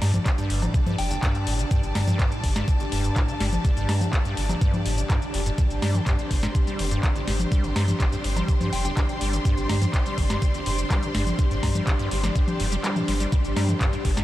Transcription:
Already playing: D4 G4 D5 A5
0.02 G2, snare, open hi-hat, cowbell
0.14 G1, closed hi-hat, low conga, cabasa
0.26 G1, kick, clap, closed hi-hat, cabasa
0.38 G2, closed hi-hat, cabasa
0.50 G1, open hi-hat
0.62 A2, closed hi-hat, cowbell, low conga, cabasa
0.74 D3, kick, closed hi-hat, cabasa
0.86 G2, closed hi-hat, low conga, cabasa
0.98 F1 G1 G5, open hi-hat
1.11 G1 G5, closed hi-hat, cabasa
1.23 G2, kick, clap, closed hi-hat, cowbell, cabasa
1.35 closed hi-hat, cabasa
1.47 G1 A2, open hi-hat
1.59 D3, closed hi-hat, cabasa
1.71 G2, kick, closed hi-hat, cabasa
1.83 G1, closed hi-hat, cabasa
1.95 G1 G2, snare, open hi-hat, cowbell
2.07 G2, closed hi-hat, low conga, cabasa
2.19 kick, clap, closed hi-hat, cabasa
2.32 A2, closed hi-hat, cabasa
2.44 G1 D3, kick, open hi-hat
2.56 G2, snare, closed hi-hat, cowbell, cabasa
2.68 G1, kick, closed hi-hat, cabasa
2.80 G1, closed hi-hat, cabasa
2.92 F1 G2, open hi-hat
3.04 closed hi-hat, cabasa
3.16 A2, kick, clap, closed hi-hat, cowbell, cabasa
3.28 D3, closed hi-hat, cabasa
3.40 G1 G2, snare, open hi-hat
3.53 G1, closed hi-hat, low conga, cabasa
3.65 G1, kick, closed hi-hat, cabasa
3.77 G1 G2, closed hi-hat, cabasa
3.89 G2, snare, open hi-hat, cowbell
4.01 A2, closed hi-hat, low conga, cabasa
4.13 D3, kick, clap, closed hi-hat, cabasa
4.25 G2, closed hi-hat, cabasa
4.37 G1, open hi-hat
4.49 G1, closed hi-hat, cowbell, low conga, cabasa
4.61 G2, kick, closed hi-hat, cabasa
4.74 closed hi-hat, low conga, cabasa
4.86 G1 A2, open hi-hat
4.98 D3, closed hi-hat, cabasa
5.10 G2, kick, clap, closed hi-hat, cowbell, cabasa
5.22 G1, closed hi-hat, cabasa
5.34 F1 G1, open hi-hat
5.46 G2, closed hi-hat, cabasa
5.58 G2 C5, kick, closed hi-hat, cabasa
5.70 G1, closed hi-hat, cabasa
5.82 G2 G3, snare, open hi-hat, cowbell
5.95 D3, closed hi-hat, low conga, cabasa
6.07 G2, kick, clap, closed hi-hat, cabasa
6.19 G1, closed hi-hat, cabasa
6.31 G1 C6, kick, open hi-hat
6.43 G2, snare, closed hi-hat, cowbell, cabasa
6.55 kick, closed hi-hat, cabasa
6.67 G3, closed hi-hat, cabasa
6.79 F1 D3, open hi-hat
6.91 G2, closed hi-hat, cabasa
7.03 G1, kick, clap, closed hi-hat, cowbell, cabasa
7.16 G1, closed hi-hat, cabasa
7.27 G1 G2, snare, open hi-hat
7.40 closed hi-hat, low conga, cabasa
7.52 G3, kick, closed hi-hat, cabasa
7.64 G1 D3, closed hi-hat, cabasa
7.76 G2, snare, open hi-hat, cowbell
7.88 G1, closed hi-hat, low conga, cabasa
8.00 G1, kick, clap, closed hi-hat, cabasa
8.12 G2, closed hi-hat, cabasa
8.24 G1, open hi-hat
8.36 G3, closed hi-hat, cowbell, low conga, cabasa
8.48 D3, kick, closed hi-hat, cabasa
8.61 G2, closed hi-hat, low conga, cabasa
8.73 F1 G1 G5, open hi-hat
8.85 G1 G5, closed hi-hat, cabasa
8.97 G2, kick, clap, closed hi-hat, cowbell, cabasa
9.09 closed hi-hat, cabasa
9.21 G1 G3, open hi-hat
9.33 D3, closed hi-hat, cabasa
9.45 G2, kick, closed hi-hat, cabasa
9.57 G1, closed hi-hat, cabasa
9.69 G1 G2, snare, open hi-hat, cowbell
9.82 G2, closed hi-hat, low conga, cabasa
9.94 kick, clap, closed hi-hat, cabasa
10.06 G3, closed hi-hat, cabasa
10.18 G1 D3, kick, open hi-hat
10.30 G2, snare, closed hi-hat, cowbell, cabasa
10.42 G1, kick, closed hi-hat, cabasa
10.54 G1, closed hi-hat, cabasa
10.66 F1 G2, open hi-hat
10.78 closed hi-hat, cabasa
10.90 G3, kick, clap, closed hi-hat, cowbell, cabasa
11.03 D3, closed hi-hat, cabasa
11.15 G1 G2, snare, open hi-hat
11.27 G1, closed hi-hat, low conga, cabasa
11.39 G1, kick, closed hi-hat, cabasa
11.51 G1 G2, closed hi-hat, cabasa
11.63 G2, kick, snare, open hi-hat, cowbell
11.75 G3, closed hi-hat, low conga, cabasa
11.87 D3, kick, clap, closed hi-hat, cabasa
11.99 G2, closed hi-hat, cabasa
12.11 G1, open hi-hat
12.24 G1, snare, cowbell, low conga, cabasa
12.36 G2, kick, closed hi-hat, cabasa
12.48 closed hi-hat, low conga, cabasa
12.60 F1 G2, open hi-hat
12.72 G3, closed hi-hat, cabasa
12.84 G3, clap, closed hi-hat, cowbell, cabasa
12.96 G2, closed hi-hat, low conga, cabasa
13.08 G1 G3, open hi-hat
13.20 G3, closed hi-hat, cabasa
13.32 G2 C5, kick, closed hi-hat, cabasa
13.45 G1, closed hi-hat, cabasa
13.56 G2 G3, snare, open hi-hat, cowbell
13.69 D3, closed hi-hat, low conga, cabasa
13.81 G2, kick, clap, closed hi-hat, cabasa
13.93 G2, closed hi-hat, cabasa
14.05 G1 A5, kick, open hi-hat
14.17 G2, snare, closed hi-hat, cowbell, cabasa

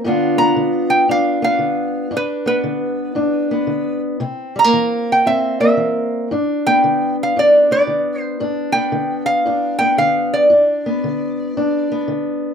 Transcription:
0.04 G2 D3 B3 D4 F4
0.38 B3 A#5
0.56 D3
0.90 G5
1.08 G2 D4 F5
1.42 B3 F5
1.59 D3
2.11 G2 D4
2.17 B4
2.46 B3 B4
2.64 D3
3.15 G2 D4
3.51 B3
3.67 D3
4.20 C3 C4
4.56 G3 A#5
4.64 A#3
4.73 E3
5.12 G5
5.26 G2 C4 E5
5.60 A#3 E5
5.77 E3
6.31 G2 D4
6.67 B3 G5
6.84 D3
7.23 F5
7.36 G2 D4 D5
7.71 B3 D5
7.87 D3
8.20 C5
8.40 G2 D4
8.72 B3 G5
8.92 D3
9.26 F5
9.46 G2 D4
9.79 B3 G5
9.98 D3 F5
10.34 D5
10.50 G2 D4
10.86 B3
11.04 D3
11.57 G2 D4
11.92 B3
12.08 D3

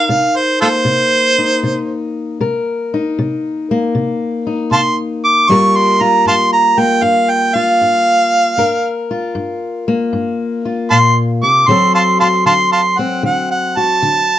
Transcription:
Already playing: D#4 A#4 F5
0.09 C3 F5
0.36 C5
0.61 A#3 F4 A4 C5
0.85 C3
1.39 D#4
1.63 C3
2.40 C3 A#4
2.94 D#4
3.19 C3
3.71 A#3
3.95 C3
4.47 D#4
4.71 C3 F5 A5 C6
5.25 D6
5.49 G2 G3 A#3 F4 A#4 C#6
5.76 C6
6.01 F4 A#5
6.26 G2 F5 A5 C6
6.53 A#5
6.78 A#3 G5
7.02 G2 F5
7.30 G5
7.55 F4 F5
7.81 G2
8.58 G2 A#4
9.11 F4
9.35 G2
9.88 A#3
10.13 G2
10.65 F4
10.91 A#2 F5 A5 C6
11.43 C3 D6
11.67 D3 F#3 C4 F#4 A4 C6
11.95 F5 A5 C6
12.20 F#4 F5 A5 C6
12.46 D3 F5 A5 C6
12.72 F5 A5 C6
12.99 C4 F#5
13.23 D3 F#5
13.51 F#5
13.77 F#4 A5
14.02 D3

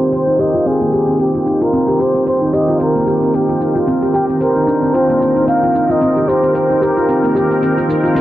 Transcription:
Already playing: D#3 C4 A#4 C5 G5
0.01 C4, open hi-hat, shaker
0.12 C5, open hi-hat, shaker
0.27 D#4, shaker
0.39 G4 D#5, shaker
0.54 F4, shaker
0.66 C4 G#4, open hi-hat, shaker
0.81 A#3, open hi-hat, shaker
0.92 G4, shaker
1.08 C4, open hi-hat, shaker
1.19 C4 G4, open hi-hat, shaker
1.34 F4, open hi-hat, shaker
1.46 D#4, shaker
1.61 F4 A#4, shaker
1.73 C4, open hi-hat, shaker
1.88 G4, open hi-hat, shaker
2.00 G4 C5, shaker
2.15 C4, open hi-hat, shaker
2.27 C5, open hi-hat, shaker
2.42 D#4, shaker
2.53 G4 D#5, shaker
2.69 F4, shaker
2.80 C4 A#4, open hi-hat, shaker
2.95 A#3, open hi-hat, shaker
3.07 G4, shaker
3.22 C4, open hi-hat, shaker
3.34 C4 G4, open hi-hat, shaker
3.49 F4, open hi-hat, shaker
3.60 D#4, shaker
3.75 F4, shaker
3.87 C4, open hi-hat, shaker
4.02 G4, open hi-hat, shaker
4.14 G4 G5, shaker
4.29 C4, open hi-hat, shaker
4.41 A#4 C5, open hi-hat, shaker
4.56 D#4, shaker
4.67 D4, shaker
4.82 C4, shaker
4.94 F4 C5, open hi-hat, shaker
5.10 A#3, open hi-hat, shaker
5.21 F4, shaker
5.36 D#4, open hi-hat, shaker
5.48 C4 F5, open hi-hat, shaker
5.63 F4, open hi-hat, shaker
5.75 D#4, shaker
5.89 F4 D#5, shaker
6.01 C4, open hi-hat, shaker
6.16 G4, open hi-hat, shaker
6.28 G4 C5, shaker
6.43 C4, open hi-hat, shaker
6.55 C5, open hi-hat, shaker
6.70 D#4, shaker
6.82 G4 A#4, shaker
6.97 F4, shaker
7.09 C4, open hi-hat, shaker
7.24 A#3, open hi-hat, shaker
7.35 G4, shaker
7.51 C4, open hi-hat, shaker
7.62 C4, open hi-hat, shaker
7.77 F4, open hi-hat, shaker
7.89 D#4, shaker
8.04 F4, shaker
8.15 C4, open hi-hat, shaker

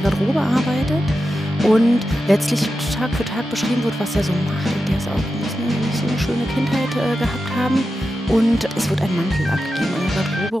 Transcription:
0.04 G2 D3, kick, crash
0.10 G3
0.56 G2, snare, crash
0.60 D3 G3
0.82 G3, kick
0.88 D3
1.08 G2 D3, kick, crash
1.13 G3
1.34 G3
1.38 D3
1.59 G2 D3, snare, crash
1.64 G3
2.11 D3 A3, kick, crash
2.16 D4
2.62 D3 A3, snare, crash
2.67 D4
2.87 D4, kick
2.92 A3
3.12 D3 A3, kick, crash
3.17 D4
3.38 D4
3.43 A3
3.63 D3, snare, crash
3.68 A3 D4
4.14 G2 D3, kick, crash
4.20 G3
4.66 G2, snare, crash
4.70 D3 G3
4.92 G3, kick
4.97 D3
5.17 G2 D3, kick, snare
5.22 G3
5.42 G3, snare
5.48 D3
5.68 G2 D3, snare
5.72 G3
5.81 snare
5.94 snare
6.07 snare
6.20 G2 D3 G3, kick, open hi-hat
6.46 A#4, kick
6.72 D3 A3 D4 C5, snare, open hi-hat
6.88 D5
7.13 F5
7.24 G2 D3 G3, kick, open hi-hat
7.50 C5
7.75 C3 G3 C4, snare, open hi-hat
8.02 kick
8.27 C#3 G#3 C#4, kick, open hi-hat
8.53 D3 A3 D4, kick
8.79 G2 D3, snare, open hi-hat
9.05 C3 G3 C4
9.30 G2 D3 A#5, kick, open hi-hat
9.45 G5
9.57 C#3 G#3 C#4 A#5
9.72 G5
9.81 F5, snare, open hi-hat
9.96 D5
10.08 G2 D3 G3 F5, kick, crash
10.33 G2 D3 G3 G5

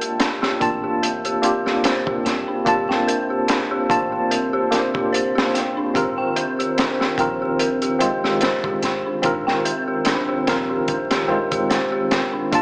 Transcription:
Already playing: A#3 C4 D4 F4 A#4 C5 G5 A5
0.00 G4, closed hi-hat
0.20 D4, snare, closed hi-hat
0.42 G4, snare
0.60 A1 A#3 D4 F4 G5 A5, kick, closed hi-hat
0.84 G4
1.02 A#4, closed hi-hat
1.25 G4, closed hi-hat
1.42 A#3 D4 F4 G4 A#4, closed hi-hat
1.66 G4, snare
1.84 C5, snare, closed hi-hat
2.07 G4, kick
2.25 G1 G5, snare, closed hi-hat
2.48 D4
2.65 G1 A#3 D4 F4 G4 A5, kick, closed hi-hat
2.89 G5, snare
3.07 A#4, closed hi-hat
3.30 G4
3.48 D4, snare, closed hi-hat
3.71 G4
3.89 A1 A#3 D4 F4 G5 A5, kick, closed hi-hat
4.12 G4
4.31 A#4, closed hi-hat
4.53 G4
4.71 A#3 D4 F4 G4 A#4, snare, closed hi-hat
4.94 G4, kick
5.12 C5, closed hi-hat
5.35 G4, snare
5.54 G5, snare, closed hi-hat
5.77 D4
5.94 G#1 D#3 C4 F4 G4 A#4, kick, closed hi-hat
6.18 G5
6.36 A#4, closed hi-hat
6.59 G4, closed hi-hat
6.77 D4, snare, closed hi-hat
7.00 G4, snare
7.18 A#1 D#3 C4 F4 A#4 G5, kick, closed hi-hat
7.42 G4
7.59 A#4, closed hi-hat
7.82 G4, closed hi-hat
7.99 D#3 G#3 C4 F4 A#4, closed hi-hat
8.24 G4, snare
8.41 C5, snare, closed hi-hat
8.64 G4, kick
8.82 G#1 G5, snare, closed hi-hat
9.06 D4
9.22 G#1 D#3 C4 F4 G4 A#4, kick, closed hi-hat
9.47 G5, snare
9.65 A#4, closed hi-hat
9.88 G4
10.05 D4, snare, closed hi-hat
10.29 G4
10.47 A#1 D#3 C4 F4 A#4 G5, snare, closed hi-hat
10.70 G4
10.88 A#4, kick, closed hi-hat
11.11 G4, snare, closed hi-hat
11.28 D#1 D#3 G#3 C4 F4 A#4
11.51 G4, kick, closed hi-hat
11.70 C5, snare, closed hi-hat
11.92 G4
12.11 G5, snare, closed hi-hat
12.33 D4
12.51 G1 A#3 C4 D4 F4 G4 C5 A5, kick, closed hi-hat

